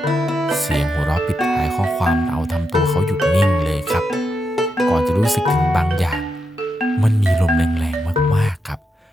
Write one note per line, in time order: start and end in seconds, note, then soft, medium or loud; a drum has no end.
0.00 0.49 D3 medium
0.00 0.27 D5 medium
0.07 0.27 E4 medium
0.28 0.51 E4 medium
0.49 0.73 D4 medium
0.49 1.17 B4 medium
0.71 1.17 D4 medium
0.71 1.43 D4 medium
1.16 1.62 A4 medium
1.39 1.85 B3 medium
1.39 2.27 F#4 medium
1.84 2.52 E5 medium
2.06 2.52 B3 medium
2.52 2.97 D5 medium
2.74 3.20 D3 medium
2.74 3.21 A4 medium
3.20 3.88 B4 medium
3.20 3.85 C#5 medium
3.42 3.88 D4 medium
3.87 4.33 A4 medium
3.87 4.12 B4 medium
4.10 4.55 B3 medium
4.10 4.57 A4 medium
4.58 4.64 A4 medium
4.77 5.23 B3 medium
4.77 5.25 B4 medium
5.23 5.47 G#4 medium
5.23 5.68 D5 medium
5.45 5.91 D3 medium
5.45 5.94 F#4 medium
5.91 6.59 B4 medium
6.13 6.58 D4 medium
6.58 7.04 A4 medium
6.81 7.26 B3 medium
7.26 7.94 E5 medium
7.49 7.94 B3 medium
7.93 8.39 D5 medium
8.16 8.49 D3 medium
8.16 djembe bass medium
8.28 djembe tone soft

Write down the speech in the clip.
เสียงหัวเราะปิดท้ายข้อความเอาทำตัวเขาหยุดนิ่งเลยครับก่อนจะรู้สึกถึงบางอย่างมันมีลมแรงๆมากๆครับ